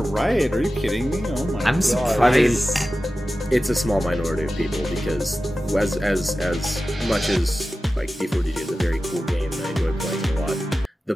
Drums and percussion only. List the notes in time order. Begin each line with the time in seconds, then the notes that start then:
0.04 shaker
0.16 shaker
0.29 snare
0.40 shaker
0.53 shaker
0.64 open hi-hat, shaker
0.88 shaker
1.00 shaker
1.12 shaker
1.24 closed hi-hat, shaker
1.36 shaker
1.48 shaker
1.60 shaker
1.73 shaker
1.84 shaker
1.96 snare, shaker
2.08 shaker
2.32 snare, shaker
2.45 shaker
2.56 shaker
2.68 shaker
2.80 shaker
2.93 shaker
3.04 shaker
3.17 shaker
3.28 shaker
3.40 closed hi-hat, shaker
3.52 shaker
3.63 shaker
3.76 shaker
3.88 shaker
4.01 shaker
4.13 snare
4.24 shaker
4.37 shaker
4.48 open hi-hat, shaker
4.72 snare, shaker
4.84 snare, shaker
4.96 snare, shaker
5.09 closed hi-hat, shaker
5.20 shaker
5.33 shaker
5.44 shaker
5.56 shaker
5.68 shaker
5.80 snare, shaker
5.92 shaker
6.04 shaker
6.16 shaker
6.29 shaker
6.40 snare, shaker
6.52 snare, shaker
6.64 snare, shaker
6.76 snare, shaker
6.87 shaker
7.00 snare, shaker
7.11 closed hi-hat, shaker
7.24 shaker
7.36 kick, snare, closed hi-hat, shaker
7.60 open hi-hat, shaker
7.72 closed hi-hat, shaker
7.84 kick, snare, closed hi-hat, shaker
7.96 snare
8.08 open hi-hat, shaker
8.20 closed hi-hat, shaker
8.32 kick, snare, closed hi-hat, open hi-hat, shaker
8.45 shaker
8.56 open hi-hat, shaker
8.68 closed hi-hat, shaker
8.80 kick, snare, closed hi-hat, shaker
8.92 closed hi-hat, shaker
9.03 open hi-hat, shaker
9.16 closed hi-hat, shaker
9.28 kick, snare, closed hi-hat, shaker
9.40 shaker
9.52 open hi-hat, shaker
9.64 snare, closed hi-hat, shaker
9.76 kick, snare, closed hi-hat, shaker
10.00 snare, open hi-hat, shaker
10.07 snare, shaker
10.12 snare, closed hi-hat, shaker
10.18 snare, shaker
10.24 kick, snare, closed hi-hat, shaker
10.36 shaker
10.48 open hi-hat, shaker
10.60 closed hi-hat, shaker
10.72 kick, snare, closed hi-hat, shaker